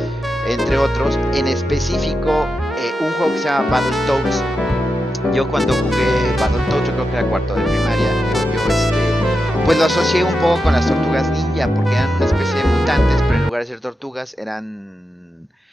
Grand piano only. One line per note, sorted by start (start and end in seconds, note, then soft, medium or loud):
0.58 0.68 F3 medium
0.58 0.69 A#3 medium
0.58 0.69 D#4 medium
0.58 0.69 G#4 medium
0.58 0.69 C#5 medium
1.04 1.54 F3 medium
1.04 1.54 A#3 medium
1.04 1.54 D#4 medium
1.04 1.54 G#4 medium
1.04 1.54 C#5 medium
1.91 2.34 G3 medium
1.91 2.34 C4 medium
1.91 2.34 F4 medium
1.91 2.34 A#4 medium
1.91 2.35 D#5 medium
3.24 3.35 G3 medium
3.24 3.35 C#4 medium
3.24 3.35 E4 medium
3.24 3.35 F#4 medium
3.24 3.36 A#4 medium
3.57 4.00 A3 medium
3.57 4.00 D4 medium
3.57 4.01 G4 medium
3.57 4.01 C#5 medium
3.57 4.01 E5 medium
4.24 4.34 G3 medium
4.24 4.35 C#4 medium
4.24 4.35 F#4 medium
4.24 4.35 B4 medium
4.24 4.35 D5 medium
4.57 5.00 F#3 medium
4.57 5.00 B3 medium
4.57 5.00 E4 medium
4.57 5.00 A4 medium
4.57 5.00 D5 medium
5.23 5.34 G3 medium
5.23 5.34 C#4 medium
5.23 5.35 F#4 medium
5.23 5.34 B4 medium
5.23 5.35 D5 medium
5.57 5.99 E3 medium
5.57 5.99 A3 medium
5.57 5.99 D4 medium
5.57 6.00 G4 medium
5.57 6.00 B4 medium
6.01 6.52 C#3 medium
6.01 6.51 G3 medium
6.01 6.52 F#4 medium
6.01 6.52 B4 medium
6.01 6.52 D5 medium
6.67 7.17 F#3 medium
6.67 7.17 B3 medium
6.67 7.18 E4 medium
6.67 7.18 A4 medium
6.67 7.18 C#5 medium
7.20 7.32 F#3 medium
7.20 7.32 B3 medium
7.20 7.32 E4 medium
7.20 7.33 A4 medium
7.20 7.33 C#5 medium
7.55 7.98 E3 medium
7.55 7.98 A3 medium
7.55 7.98 D4 medium
7.55 7.98 G4 medium
7.55 7.99 B4 medium
7.99 8.32 B2 medium
7.99 8.32 F#3 medium
7.99 8.32 E4 medium
7.99 8.32 A4 medium
7.99 8.32 C5 medium
8.32 8.52 D3 medium
8.32 8.52 G3 medium
8.32 8.52 C4 medium
8.32 8.52 F#4 medium
8.32 8.52 A4 medium
8.66 9.16 E3 medium
8.66 9.17 A3 medium
8.66 9.17 D4 medium
8.66 9.17 G4 medium
8.66 9.17 B4 medium
9.20 9.31 F#3 medium
9.20 9.31 B3 medium
9.20 9.31 E4 medium
9.20 9.32 A4 medium
9.20 9.32 C5 medium
9.54 9.97 D3 medium
9.54 9.97 G3 medium
9.54 9.97 C4 medium
9.54 9.97 F#4 medium
9.54 9.97 A4 medium
9.99 10.49 D3 medium
9.99 10.49 G3 medium
9.99 10.49 C4 medium
9.99 10.49 F#4 medium
9.99 10.50 A4 medium
10.86 11.29 E3 medium
10.86 11.29 A#3 medium
10.86 11.29 C#4 medium
10.86 11.30 D#4 medium
10.86 11.30 G4 medium
11.65 11.84 D#3 medium
11.65 11.84 G#3 soft
11.65 11.84 C#4 medium
11.65 11.84 F#4 medium
11.65 11.85 B4 medium
12.19 12.30 F3 medium
12.19 12.30 A#3 medium
12.19 12.30 D#4 medium
12.19 12.31 G#4 medium
12.19 12.31 C#5 medium
12.63 12.83 C#3 medium
12.63 12.83 F#3 medium
12.63 12.83 B3 medium
12.63 12.84 F4 medium
12.63 12.83 A#4 medium
12.97 13.16 F3 medium
12.97 13.17 A#3 medium
12.97 13.17 D#4 medium
12.97 13.17 G#4 medium
12.97 13.17 C#5 medium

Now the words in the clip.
entre otros, en específico, eh, un juego que se llama Battletoads. Yo cuando jugué Battletoads, recuerdo que era cuarto de primaria, yo, yo este, pues lo asocié un poco con las tortugas ninja, porque eran una especie de mutantes, pero en lugar de ser tortugas eran,